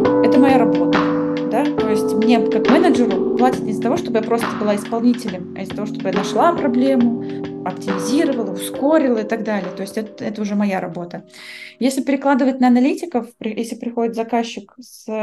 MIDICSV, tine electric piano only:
0, 0, Header, 1, 2, 480
1, 0, Start_track
1, 0, Tempo, 869565
1, 28, Time_signature, 4, 2, 24, 8
1, 7673, End_track
2, 0, Start_track
2, 0, Title_t, "Tine electric piano"
2, 0, Program_c, 0, 4
2, 0, Control_c, 0, 64, 127
2, 27, Note_on_c, 0, 71, 110
2, 36, Control_c, 0, 64, 0
2, 43, Note_on_c, 0, 62, 87
2, 118, Control_c, 0, 64, 127
2, 275, Note_off_c, 0, 62, 0
2, 275, Note_on_c, 0, 52, 50
2, 278, Note_on_c, 0, 59, 44
2, 282, Note_on_c, 0, 62, 54
2, 965, Note_off_c, 0, 71, 0
2, 970, Note_off_c, 0, 52, 0
2, 971, Note_off_c, 0, 59, 0
2, 973, Note_off_c, 0, 62, 0
2, 983, Note_on_c, 0, 69, 101
2, 1001, Note_on_c, 0, 60, 65
2, 1453, Note_off_c, 0, 60, 0
2, 1462, Note_on_c, 0, 67, 84
2, 1480, Note_off_c, 0, 69, 0
2, 1483, Note_on_c, 0, 59, 68
2, 1699, Note_off_c, 0, 59, 0
2, 1705, Note_on_c, 0, 66, 74
2, 1712, Note_off_c, 0, 67, 0
2, 1723, Note_on_c, 0, 58, 59
2, 1953, Note_off_c, 0, 58, 0
2, 1955, Control_c, 0, 64, 0
2, 1957, Note_on_c, 0, 51, 54
2, 1960, Note_on_c, 0, 58, 50
2, 1963, Note_on_c, 0, 61, 64
2, 2049, Control_c, 0, 64, 127
2, 2651, Note_off_c, 0, 51, 0
2, 2652, Note_off_c, 0, 58, 0
2, 2653, Note_off_c, 0, 61, 0
2, 3124, Note_off_c, 0, 66, 0
2, 3156, Note_on_c, 0, 51, 47
2, 3158, Note_on_c, 0, 58, 45
2, 3160, Note_on_c, 0, 61, 58
2, 3370, Note_off_c, 0, 51, 0
2, 3371, Note_off_c, 0, 58, 0
2, 3372, Note_off_c, 0, 61, 0
2, 3389, Note_on_c, 0, 68, 76
2, 3402, Note_on_c, 0, 59, 54
2, 3619, Note_off_c, 0, 59, 0
2, 3631, Note_on_c, 0, 67, 80
2, 3636, Note_off_c, 0, 68, 0
2, 3644, Note_on_c, 0, 59, 57
2, 3873, Note_on_c, 0, 52, 56
2, 3875, Control_c, 0, 64, 0
2, 3876, Note_on_c, 0, 47, 54
2, 3880, Note_on_c, 0, 62, 63
2, 3957, Control_c, 0, 64, 127
2, 4334, Note_off_c, 0, 59, 0
2, 4348, Note_on_c, 0, 71, 91
2, 4354, Note_off_c, 0, 62, 0
2, 4361, Note_on_c, 0, 62, 74
2, 4371, Note_off_c, 0, 67, 0
2, 4812, Note_off_c, 0, 62, 0
2, 4826, Note_on_c, 0, 72, 90
2, 4840, Note_on_c, 0, 64, 72
2, 4842, Note_off_c, 0, 71, 0
2, 5292, Note_off_c, 0, 64, 0
2, 5305, Note_on_c, 0, 74, 92
2, 5317, Note_on_c, 0, 67, 76
2, 5322, Note_off_c, 0, 72, 0
2, 5768, Note_off_c, 0, 52, 0
2, 5770, Note_off_c, 0, 47, 0
2, 5770, Note_off_c, 0, 67, 0
2, 5787, Note_on_c, 0, 75, 103
2, 5795, Control_c, 0, 64, 0
2, 5798, Note_on_c, 0, 66, 73
2, 5801, Note_off_c, 0, 74, 0
2, 5907, Control_c, 0, 64, 127
2, 6033, Note_on_c, 0, 51, 49
2, 6035, Note_on_c, 0, 58, 43
2, 6038, Note_on_c, 0, 61, 56
2, 6728, Note_off_c, 0, 51, 0
2, 6730, Note_off_c, 0, 58, 0
2, 6731, Note_off_c, 0, 61, 0
2, 7206, Note_off_c, 0, 75, 0
2, 7211, Note_off_c, 0, 66, 0
2, 7673, End_track
0, 0, End_of_file